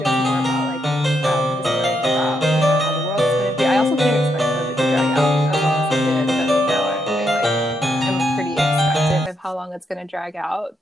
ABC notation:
X:1
M:4/4
L:1/16
Q:1/4=77
K:Cm
V:1 name="Harpsichord"
G A B3 c d2 e f e2 c d e2 | d2 c2 =B2 d2 c _B A2 G2 c2 | c d e3 f g2 a b a2 f g a2 |]
V:2 name="Harpsichord" clef=bass
C,4 D,2 C,2 B,,2 C,2 E,4 | =B,,2 C,2 D,2 B,,2 C,2 D,2 E,2 C,2 | F,,2 G,,2 A,,2 B,,2 C,4 D,2 E,2 |]